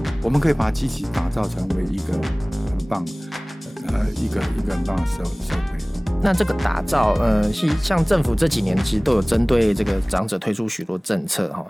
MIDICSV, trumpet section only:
0, 0, Header, 1, 2, 480
1, 0, Start_track
1, 0, Tempo, 545455
1, 1499, Time_signature, 4, 2, 24, 8
1, 8962, End_track
2, 0, Start_track
2, 0, Title_t, "Trumpet section"
2, 0, Program_c, 0, 61
2, 4139, Note_on_c, 0, 67, 93
2, 4224, Note_off_c, 0, 67, 0
2, 4272, Note_on_c, 0, 67, 79
2, 4340, Note_off_c, 0, 67, 0
2, 4379, Note_on_c, 0, 70, 94
2, 4560, Note_off_c, 0, 70, 0
2, 4860, Note_on_c, 0, 67, 91
2, 5040, Note_off_c, 0, 67, 0
2, 5577, Note_on_c, 0, 72, 94
2, 5759, Note_off_c, 0, 72, 0
2, 6059, Note_on_c, 0, 75, 100
2, 6539, Note_off_c, 0, 75, 0
2, 6671, Note_on_c, 0, 75, 92
2, 6740, Note_off_c, 0, 75, 0
2, 6779, Note_on_c, 0, 75, 78
2, 6864, Note_off_c, 0, 75, 0
2, 8962, End_track
0, 0, End_of_file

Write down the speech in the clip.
我们可以把它积极打造成为一个很棒，呃，一个一个很棒的社社会。那这个打造，呃，像政府这几年其实都有针对这个长者推出许多政策哈。